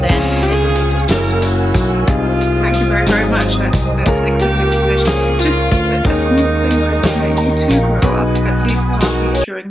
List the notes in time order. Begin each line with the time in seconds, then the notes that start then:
Already playing: D#3 C#4 D#4 F4 G4 A#4
0.09 C#2 C#3 C4 C#4 E4 G#4 F5 G#5 C#6, kick, crash
0.16 F4
0.42 C4 F4 G#4, closed hi-hat
0.75 closed hi-hat, tambourine
1.07 F#1 G#3 C#4 E4 F#4 G#4 A#4 F#5 E6, snare, closed hi-hat, tambourine
1.14 A#3
1.42 F#4, closed hi-hat, tambourine
1.74 B1 F#4, kick, closed hi-hat, tambourine
2.07 C2 C3 G#3 C4 D#4 F4 G#4 C5 F5 D#6, kick, closed hi-hat
2.41 closed hi-hat
2.74 closed hi-hat, tambourine
3.06 G#1 G#2 F#3 C4 D#4 G#4 C5 D#5 D#6, snare, closed hi-hat, tambourine
3.40 closed hi-hat, tambourine
3.73 C2, kick, closed hi-hat, tambourine
4.05 C#2 C#3 C#4 F4 G#4 A#4 F5 C#6, kick, closed hi-hat
4.39 A#3 G4, closed hi-hat
4.72 closed hi-hat, tambourine
5.05 C#4 F4 G#4 C5, snare, closed hi-hat, tambourine
5.14 C#5
5.39 F4, closed hi-hat, tambourine
5.71 D2 F4, kick, closed hi-hat, tambourine
6.04 D#2 D#3 G#3 A#3 C#4 D#4 G#4 A#4 D#5, kick, closed hi-hat
6.37 closed hi-hat
6.70 closed hi-hat, tambourine
7.03 D#2 D#3 C#4 D#4 G4 A#4 G5, snare, closed hi-hat, tambourine
7.37 A#5, closed hi-hat, tambourine
7.69 A#1 F5, closed hi-hat, tambourine
8.02 B1 B2 B3 C#4 F#4 G#4 B4 F#5 G#5 D#6, kick, closed hi-hat
8.09 D#4
8.35 closed hi-hat
8.68 closed hi-hat, tambourine
9.00 D#4 F#4 G#4 A#4, snare, closed hi-hat, tambourine
9.34 F#4 G#4 C#5, closed hi-hat, tambourine